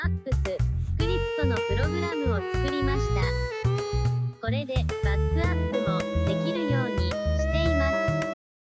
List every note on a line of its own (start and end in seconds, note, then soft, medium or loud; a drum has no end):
0.04 0.14 F2 medium
0.04 cajon slap soft
0.17 cajon slap soft
0.32 0.42 C#2 medium
0.32 cajon bass medium
0.45 cajon slap loud
0.59 0.69 B1 medium
0.59 cajon bass medium
0.72 0.84 E1 medium
0.87 0.97 F1 medium
0.87 cajon slap soft
1.00 1.21 F#1 medium
1.00 1.52 A#4 medium
1.00 cajon bass medium
1.15 cajon slap soft
1.28 cajon slap soft
1.43 1.52 F#2 medium
1.43 cajon slap soft
1.56 1.85 A#4 medium
1.56 cajon slap medium
1.70 1.85 F#1 medium
1.70 cajon slap soft
1.83 2.04 F#2 medium
1.83 2.11 G#4 medium
1.83 cajon bass medium
1.98 cajon slap soft
2.12 2.34 A#4 medium
2.12 cajon slap soft
2.26 2.36 F2 medium
2.26 cajon slap soft
2.33 2.41 G#4 medium
2.39 2.97 F#4 medium
2.39 cajon slap soft
2.54 2.64 A#1 medium
2.54 cajon bass medium
2.68 cajon slap medium
2.82 2.91 G#1 medium
2.82 cajon slap soft
2.94 3.05 A1 medium
2.94 3.22 G#4 medium
2.94 cajon slap soft
3.09 3.22 A#1 medium
3.09 cajon slap soft
3.22 3.43 B1 medium
3.22 3.53 B4 medium
3.22 cajon bass medium
3.37 cajon slap soft
3.50 3.64 A4 medium
3.50 cajon slap soft
3.65 3.74 B2 medium
3.65 4.16 G#4 medium
3.65 cajon bass medium
3.65 cajon slap soft
3.78 cajon slap medium
3.93 4.02 B1 medium
3.93 cajon slap soft
4.05 4.26 B2 medium
4.05 cajon bass medium
4.20 cajon slap soft
4.33 cajon slap soft
4.48 4.57 A2 medium
4.48 cajon slap soft
4.61 cajon slap soft
4.76 4.86 D#2 medium
4.76 cajon bass medium
4.76 cajon slap soft
4.89 5.47 A4 medium
4.89 cajon slap medium
5.03 5.13 C#2 medium
5.03 cajon bass medium
5.16 5.28 D2 medium
5.31 5.41 D#2 medium
5.31 cajon slap soft
5.43 5.65 E2 medium
5.43 5.63 G#3 medium
5.43 5.63 D#4 medium
5.43 5.63 E4 medium
5.43 5.63 B4 medium
5.43 5.73 B4 medium
5.43 cajon bass medium
5.59 cajon slap soft
5.71 6.09 G#3 medium
5.71 6.09 D#4 medium
5.71 6.10 E4 medium
5.71 6.10 B4 medium
5.71 6.58 C#5 medium
5.71 cajon slap soft
5.87 5.96 E3 medium
5.87 cajon slap soft
6.00 cajon slap loud
6.14 6.24 E2 medium
6.14 cajon slap soft
6.27 6.48 E3 medium
6.27 7.02 G#3 medium
6.27 7.02 D#4 medium
6.27 7.02 E4 medium
6.27 7.02 B4 medium
6.27 cajon bass medium
6.55 7.13 B4 medium
6.55 cajon slap soft
6.70 6.79 B2 medium
6.70 cajon slap soft
6.83 cajon slap soft
6.98 7.07 E2 medium
6.98 cajon bass medium
7.11 7.39 D#5 medium
7.11 cajon slap loud
7.25 7.38 D#2 medium
7.25 cajon slap soft
7.38 7.49 C#2 medium
7.38 8.34 E5 loud
7.38 cajon slap soft
7.53 7.62 D2 medium
7.53 cajon slap soft
7.65 7.86 D#2 medium
7.65 7.85 G3 medium
7.65 7.85 D#4 medium
7.65 7.85 E4 medium
7.65 7.85 C#5 medium
7.65 cajon bass medium
7.81 cajon slap soft
7.92 8.30 G3 medium
7.92 8.31 D#4 medium
7.92 8.31 E4 medium
7.92 8.31 C#5 medium
7.92 cajon slap soft
8.08 8.18 D#3 medium
8.08 cajon bass medium
8.22 cajon slap loud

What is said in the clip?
Apps スクリプトのプログラムを作りました。これでバックアップもできるようにしています。